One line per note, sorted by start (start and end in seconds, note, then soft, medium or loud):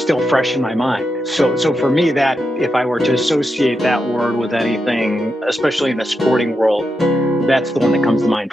0.00 0.17 D#4 soft
0.00 0.18 F#4 soft
0.00 0.17 A#4 medium
0.17 0.97 B2 medium
0.17 1.38 F#3 medium
0.17 0.97 D#4 medium
0.17 0.98 F#4 medium
0.17 0.98 B4 medium
0.98 1.38 D#4 medium
0.98 1.38 F#4 medium
0.98 1.38 B4 medium
1.37 1.78 B2 medium
1.37 1.78 F#3 medium
1.37 1.78 D#4 medium
1.37 1.78 F#4 loud
1.37 1.79 B4 loud
1.78 1.98 A#3 medium
1.78 1.98 D#4 medium
1.78 1.98 F#4 medium
1.78 1.99 B4 medium
1.99 2.39 A#3 soft
1.99 2.38 D#4 medium
1.99 2.37 F#4 medium
2.37 2.59 A#3 medium
2.37 2.58 D#4 soft
2.37 2.58 F#4 medium
2.37 2.58 B4 medium
2.59 2.99 D#4 medium
2.59 2.99 F#4 medium
2.59 3.00 B4 medium
2.98 3.18 B2 medium
2.98 3.19 F#3 medium
2.98 3.19 A#3 medium
2.98 3.19 D#4 loud
2.98 3.18 F#4 medium
2.98 3.20 B4 loud
3.20 3.60 A#3 medium
3.20 3.59 D#4 medium
3.20 3.59 F#4 medium
3.58 3.79 A#3 soft
3.58 3.79 D#4 medium
3.58 3.79 F#4 medium
3.58 3.79 B4 medium
3.79 4.19 F#3 medium
3.79 4.17 G#3 loud
3.79 4.18 D#4 loud
3.79 4.19 F#4 medium
3.79 4.20 A#4 loud
4.19 4.58 G#3 medium
4.19 4.59 D#4 medium
4.19 4.59 F#4 medium
4.19 4.60 A#4 medium
4.59 4.99 F#3 loud
4.59 4.97 G#3 medium
4.59 4.98 D#4 medium
4.59 5.00 F#4 loud
4.59 5.00 A#4 loud
4.98 5.19 G#3 medium
4.98 5.20 D#4 medium
4.98 5.19 F#4 medium
4.98 5.17 A#4 medium
5.18 5.60 D#4 medium
5.18 5.59 F#4 soft
5.18 5.57 A#4 medium
5.59 5.79 D#4 soft
5.59 5.80 F#4 medium
5.59 5.79 A#4 medium
5.79 6.18 G#3 medium
5.79 6.19 D#4 medium
5.79 6.19 F#4 medium
5.79 6.20 A#4 medium
6.19 6.40 F#3 medium
6.19 6.40 G#3 medium
6.19 6.40 D#4 loud
6.19 6.40 F#4 medium
6.19 6.38 A#4 loud
6.39 6.81 D#4 soft
6.39 6.79 F#4 soft
6.39 6.78 A#4 medium
6.79 7.00 D#4 medium
6.79 7.00 F#4 medium
6.79 7.00 A#4 medium
6.99 7.40 C#3 medium
6.99 7.40 F3 loud
6.99 7.39 G#3 loud
6.99 7.40 C#4 loud
6.99 7.41 F4 loud
6.99 7.41 B4 loud
7.40 7.80 G#3 medium
7.40 7.80 C#4 medium
7.40 7.81 F4 medium
7.40 7.81 B4 medium
7.80 8.21 C#3 medium
7.80 8.21 F3 medium
7.80 8.19 G#3 loud
7.80 8.20 C#4 loud
7.80 8.21 F4 loud
7.80 8.22 B4 loud
8.20 8.35 G#3 medium
8.20 8.35 C#4 medium
8.20 8.35 F4 medium
8.20 8.35 B4 medium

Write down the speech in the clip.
still fresh in my mind. So so for me, that if I were to associate that word with anything, especially in the sporting world, that's the one that comes to mind